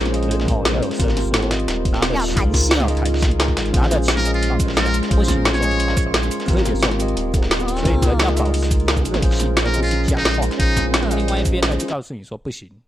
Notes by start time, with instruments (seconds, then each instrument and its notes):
Already playing: sub bass A#1, ambient pad G#3 C#4 A#4 C5, tine electric piano C#4 F4 G#4 C5 D#5
0.05 snare, closed hi-hat
0.12 tine electric piano C#4 F4 G#4, closed hi-hat
0.16 tine electric piano D#5
0.23 closed hi-hat
0.31 closed hi-hat
0.40 snare
0.48 kick, closed hi-hat
0.65 snare, closed hi-hat
0.74 snare
0.82 closed hi-hat
0.91 snare, closed hi-hat
0.98 sub bass G#1, ambient pad G3 F4, tine electric piano C4 F4 G4, kick, closed hi-hat
1.02 tine electric piano A#4
1.08 snare
1.17 snare, closed hi-hat
1.25 sub bass G#1
1.34 snare, closed hi-hat
1.43 snare, closed hi-hat
1.49 tine electric piano C4 F4 G4, snare, closed hi-hat
1.53 tine electric piano D#5
1.60 closed hi-hat
1.68 sub bass D#1, snare, closed hi-hat
1.85 kick, closed hi-hat
1.94 snare
2.02 snare, closed hi-hat
2.20 closed hi-hat
2.28 snare, closed hi-hat
2.35 sub bass C#2, ambient pad G#3 C#4, tine electric piano D#4 F4 G#4, kick, closed hi-hat
2.39 tine electric piano A#4
2.54 kick, snare, closed hi-hat
2.62 sub bass C#2
2.71 snare, closed hi-hat
2.80 snare, closed hi-hat
2.86 tine electric piano D#4 F4 G#4, closed hi-hat
2.90 tine electric piano D#5
2.97 closed hi-hat
3.05 closed hi-hat
3.14 snare
3.22 kick, snare, closed hi-hat
3.31 closed hi-hat
3.39 tine electric piano D#4 F4 G#4 A#4, snare, closed hi-hat
3.48 kick, snare
3.57 sub bass G#1, snare, closed hi-hat
3.66 closed hi-hat
3.72 sub bass A#1, tine electric piano C#4 F4 G#4, ambient pad C#4 A#4 C6, kick, closed hi-hat
3.76 tine electric piano C5
3.83 snare
3.91 snare, closed hi-hat, shaker
4.08 snare, closed hi-hat
4.17 muted trumpet A#4, snare, closed hi-hat
4.23 tine electric piano C#4 F4 G#4, closed hi-hat, shaker
4.27 tine electric piano D#5
4.34 muted trumpet F4, closed hi-hat
4.43 closed hi-hat
4.60 kick, closed hi-hat, shaker
4.68 snare
4.77 muted trumpet A#4, snare, closed hi-hat
4.86 shaker
4.94 closed hi-hat, shaker
5.03 snare, closed hi-hat
5.09 sub bass A#1, tine electric piano C#4 F4 G#4, kick, closed hi-hat
5.13 tine electric piano C5
5.28 kick, snare, closed hi-hat, shaker
5.37 sub bass A#1
5.45 snare, closed hi-hat
5.54 muted trumpet C#5, snare, closed hi-hat
5.61 tine electric piano C#4 F4 G#4, closed hi-hat, shaker
5.65 tine electric piano D#5
5.71 closed hi-hat
5.80 closed hi-hat
5.88 snare
5.97 kick, closed hi-hat, shaker
6.14 snare, closed hi-hat
6.23 snare, shaker
6.31 closed hi-hat, shaker
6.40 snare, closed hi-hat
6.46 sub bass G#1, ambient pad G3 F4, tine electric piano C4 F4 G4, kick, closed hi-hat
6.50 tine electric piano A#4
6.57 snare
6.65 snare, closed hi-hat, shaker
6.74 sub bass G#1
6.83 snare, closed hi-hat
6.91 snare, closed hi-hat
6.98 tine electric piano C4 F4 G4, closed hi-hat, shaker
7.02 tine electric piano D#5
7.08 closed hi-hat
7.17 sub bass D#1, closed hi-hat
7.34 kick, closed hi-hat, shaker
7.43 snare
7.51 snare, closed hi-hat
7.60 shaker
7.68 closed hi-hat, shaker
7.77 snare, closed hi-hat
7.83 sub bass C#2, ambient pad G#3 C#4, tine electric piano D#4 F4 G#4, kick, closed hi-hat
7.88 tine electric piano A#4
8.02 kick, snare, closed hi-hat, shaker
8.11 sub bass C#2
8.19 snare, closed hi-hat
8.28 snare, closed hi-hat
8.35 tine electric piano D#4 F4 G#4, closed hi-hat, shaker
8.39 tine electric piano D#5
8.45 closed hi-hat
8.54 closed hi-hat
8.63 snare
8.71 kick, closed hi-hat, shaker
8.80 closed hi-hat
8.87 tine electric piano D#4 F4 G#4 A#4, snare, closed hi-hat
8.97 kick, snare, shaker
9.05 sub bass G#1, closed hi-hat, shaker
9.14 snare, closed hi-hat
9.21 sub bass A#1, ambient pad G#3 C5, tine electric piano C#4 F4 G#4, kick, closed hi-hat
9.25 tine electric piano C5
9.31 snare
9.40 snare, closed hi-hat, shaker
9.57 snare, closed hi-hat
9.65 muted trumpet A#4, snare, closed hi-hat
9.72 tine electric piano C#4 F4 G#4, closed hi-hat, shaker
9.76 tine electric piano D#5
9.83 muted trumpet F4, closed hi-hat
9.91 closed hi-hat
10.08 kick, closed hi-hat, shaker
10.17 muted trumpet D#4, snare
10.25 snare, closed hi-hat
10.34 shaker
10.42 closed hi-hat, shaker
10.51 snare, closed hi-hat
10.57 sub bass A#1, tine electric piano C#4 F4 G#4, muted trumpet D#4, kick, closed hi-hat
10.62 tine electric piano C5
10.77 kick, snare, closed hi-hat, shaker
10.85 sub bass A#1
10.94 snare, closed hi-hat
11.03 snare, closed hi-hat
11.09 tine electric piano C#4 F4 G#4, closed hi-hat, shaker
11.13 tine electric piano D#5
11.20 closed hi-hat
11.28 closed hi-hat
11.37 snare
11.45 kick, closed hi-hat, shaker
11.63 snare, closed hi-hat
11.71 snare, shaker
11.80 closed hi-hat, shaker
11.88 snare, closed hi-hat